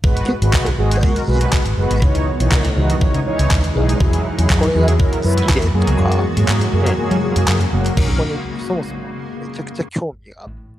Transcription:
0.04 0.21 G#1 loud
0.04 2.00 D#3 medium
0.04 0.31 G#3 medium
0.04 7.93 G#3 medium
0.04 2.00 B3 medium
0.04 2.00 F#4 medium
0.04 0.31 F#4 medium
0.04 0.31 B4 loud
0.04 kick loud
0.17 closed hi-hat medium
0.42 0.50 G#1 loud
0.42 0.68 G#3 medium
0.42 0.68 F#4 medium
0.42 0.69 B4 medium
0.42 closed hi-hat medium
0.53 kick loud
0.53 clap loud
0.66 closed hi-hat medium
0.78 1.04 G#1 medium
0.78 0.96 G#3 medium
0.78 0.97 F#4 medium
0.78 0.97 G#4 medium
0.91 closed hi-hat medium
1.03 1.21 G#3 medium
1.03 1.21 F#4 medium
1.03 1.21 A#4 medium
1.03 kick loud
1.16 closed hi-hat medium
1.27 1.45 B1 medium
1.27 1.64 G#3 medium
1.27 1.64 F#4 medium
1.27 1.64 B4 medium
1.41 closed hi-hat medium
1.53 kick loud
1.53 clap loud
1.66 1.74 G#1 medium
1.66 closed hi-hat medium
1.77 1.87 F#1 medium
1.77 1.96 G#3 medium
1.77 1.96 F#4 medium
1.77 1.96 B4 medium
1.91 1.99 G#1 medium
1.91 closed hi-hat medium
2.02 2.28 C#2 loud
2.02 3.99 C#3 medium
2.02 2.29 E3 medium
2.02 5.70 E3 medium
2.02 3.99 D#4 medium
2.02 2.29 D#4 medium
2.02 2.29 C#5 medium
2.02 kick loud
2.15 closed hi-hat medium
2.40 2.48 B1 medium
2.40 2.67 E3 medium
2.40 2.67 D#4 medium
2.40 2.67 C#5 medium
2.40 closed hi-hat medium
2.52 kick loud
2.52 clap loud
2.65 closed hi-hat medium
2.76 2.94 C#2 medium
2.76 2.95 E3 medium
2.76 2.95 D#4 medium
2.76 2.95 F#4 medium
2.90 closed hi-hat medium
3.01 3.19 E3 medium
3.01 3.20 D#4 medium
3.01 3.20 C#5 loud
3.01 muted fingered electric bass stroke soft
3.01 kick loud
3.14 3.23 C#3 medium
3.14 closed hi-hat medium
3.26 3.62 E3 medium
3.26 3.62 D#4 medium
3.26 3.63 C#5 loud
3.39 3.47 C#2 medium
3.39 closed hi-hat medium
3.51 3.68 D#2 loud
3.51 kick loud
3.51 clap loud
3.64 closed hi-hat medium
3.75 3.93 B1 medium
3.75 3.94 E3 medium
3.75 3.94 D#4 medium
3.75 3.94 G#4 medium
3.89 closed hi-hat medium
4.00 4.18 E2 loud
4.00 4.27 F#3 medium
4.00 5.72 B3 medium
4.00 4.27 E4 medium
4.00 7.93 F#4 medium
4.00 4.27 G#4 loud
4.00 kick loud
4.13 closed hi-hat medium
4.38 4.46 E2 medium
4.38 4.65 F#3 medium
4.38 4.65 E4 medium
4.38 4.65 G#4 medium
4.38 closed hi-hat medium
4.50 4.67 F#2 medium
4.50 kick loud
4.50 clap loud
4.63 closed hi-hat medium
4.75 5.01 E2 medium
4.75 4.93 F#3 medium
4.75 4.93 E4 medium
4.75 4.93 G#4 loud
4.88 closed hi-hat medium
4.99 5.18 F#3 medium
4.99 5.18 E4 medium
4.99 5.18 A#4 loud
4.99 kick loud
5.13 closed hi-hat soft
5.24 5.42 F#2 medium
5.24 5.61 F#3 medium
5.24 5.61 E4 medium
5.24 5.61 B4 loud
5.38 closed hi-hat medium
5.49 kick loud
5.49 clap loud
5.62 5.70 E2 medium
5.62 closed hi-hat medium
5.74 5.83 F#2 loud
5.74 7.95 C#3 medium
5.74 6.24 F#3 medium
5.74 6.24 A#3 medium
5.74 7.95 A#3 medium
5.74 6.24 G#4 loud
5.87 5.95 C#2 medium
5.87 closed hi-hat medium
5.99 6.25 F#2 loud
6.12 closed hi-hat medium
6.37 6.45 G#2 medium
6.37 6.63 F#3 medium
6.37 6.63 A#3 medium
6.37 6.64 G#4 loud
6.37 closed hi-hat medium
6.48 6.66 G#2 loud
6.48 clap loud
6.61 closed hi-hat medium
6.73 6.90 F#2 loud
6.73 6.91 F#3 medium
6.73 6.91 A#3 medium
6.73 6.92 G#4 loud
6.86 closed hi-hat medium
6.98 7.16 F#3 medium
6.98 7.16 A#3 medium
6.98 7.16 G#4 medium
6.98 muted fingered electric bass stroke soft
7.11 7.19 F#3 medium
7.11 closed hi-hat medium
7.22 7.59 F#3 medium
7.22 7.59 A#3 medium
7.22 7.59 G#4 loud
7.36 7.44 F#2 medium
7.36 closed hi-hat medium
7.48 7.65 F#2 loud
7.48 clap loud
7.61 closed hi-hat medium
7.72 7.90 F#1 medium
7.72 7.91 F#3 medium
7.72 7.91 A#3 medium
7.72 7.91 F#4 medium
7.86 closed hi-hat medium
7.97 8.20 B1 loud
7.97 8.20 D#3 medium
7.97 8.20 C#4 medium
7.97 8.20 A#4 medium
7.97 kick loud
7.97 crash medium

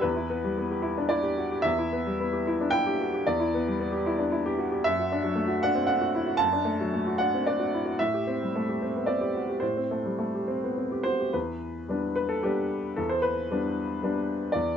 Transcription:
0.00 1.61 E2 soft
0.00 0.13 G4 soft
0.00 0.84 B4 medium
0.16 0.38 E4 soft
0.30 0.52 B3 medium
0.44 0.66 G3 soft
0.58 0.80 B3 soft
0.71 0.93 G4 soft
0.82 1.05 E4 medium
0.98 1.12 D4 soft
1.09 1.32 E4 soft
1.09 1.64 D5 medium
1.23 1.46 G4 medium
1.38 1.52 F#4 soft
1.52 1.73 G4 soft
1.62 3.21 E2 medium
1.62 2.70 E5 medium
1.78 2.00 E4 soft
1.93 2.14 B3 soft
2.07 2.28 G3 soft
2.20 2.41 B3 soft
2.33 2.54 G4 soft
2.47 2.68 E4 soft
2.61 2.73 D4 soft
2.71 2.94 E4 soft
2.71 3.25 G5 medium
2.86 3.07 G4 soft
3.01 3.13 F#4 soft
3.14 3.34 G4 soft
3.27 4.81 E2 medium
3.27 4.05 D5 medium
3.40 3.60 E4 soft
3.54 3.74 B3 medium
3.68 3.88 G3 soft
3.80 4.00 B3 medium
3.92 4.13 G4 soft
4.06 4.27 E4 medium
4.19 4.31 D4 soft
4.32 4.53 E4 soft
4.46 4.66 G4 medium
4.58 4.71 F#4 soft
4.72 4.85 G4 soft
4.84 6.37 F#2 medium
4.84 5.62 E5 medium
4.99 5.19 F#4 soft
5.12 5.32 D4 soft
5.24 5.44 F#3 soft
5.35 5.56 A3 soft
5.48 5.69 F#4 soft
5.63 5.84 D4 soft
5.63 5.85 F#5 medium
5.75 5.88 C4 soft
5.87 6.09 D4 soft
5.87 6.40 F#5 medium
6.01 6.22 F#4 medium
6.15 6.28 E4 soft
6.26 6.48 F#4 soft
6.37 7.93 F#2 medium
6.37 7.18 A5 medium
6.53 6.74 D4 soft
6.65 6.87 A3 soft
6.81 7.01 F#3 soft
6.93 7.14 A3 soft
7.07 7.28 F#4 soft
7.18 7.41 D4 soft
7.18 7.45 F#5 medium
7.34 7.47 C4 soft
7.46 7.68 D4 soft
7.46 7.99 D5 medium
7.59 7.80 F#4 soft
7.74 7.86 E4 soft
7.85 7.98 F#4 soft
7.99 9.59 A2 soft
7.99 9.06 E5 medium
8.14 8.34 G4 soft
8.27 8.47 C4 soft
8.43 8.62 G3 soft
8.56 8.75 A3 soft
8.69 8.88 G4 soft
8.82 9.02 C4 soft
8.96 9.08 B3 soft
9.06 9.29 C4 soft
9.06 9.62 D5 medium
9.21 9.43 G4 soft
9.35 9.49 F#4 soft
9.49 9.72 G4 soft
9.60 11.30 A2 soft
9.60 11.02 C5 soft
9.77 10.00 C4 soft
9.91 10.14 A3 soft
10.06 10.29 G3 soft
10.19 10.42 A3 soft
10.35 10.58 G4 soft
10.48 10.71 C4 soft
10.64 10.78 B3 soft
10.78 11.00 C4 soft
10.92 11.14 G4 soft
11.03 11.20 F#4 soft
11.03 11.33 C5 medium
11.20 11.34 G4 soft
11.33 11.88 E2 soft
11.33 12.14 B4 soft
11.88 12.39 G3 soft
11.88 12.40 B3 soft
11.88 12.40 D4 soft
12.16 12.30 B4 medium
12.29 12.43 A4 medium
12.43 12.94 G3 soft
12.43 12.94 B3 soft
12.43 12.95 D4 soft
12.43 12.98 G4 medium
12.96 13.50 E2 soft
12.96 13.11 A4 medium
13.09 13.24 C5 medium
13.22 14.28 B4 medium
13.51 13.99 G3 soft
13.51 14.00 B3 soft
13.51 14.00 D4 soft
14.03 14.51 G3 soft
14.03 14.51 B3 soft
14.03 14.52 D4 soft
14.52 14.76 E2 soft
14.52 14.76 D5 medium

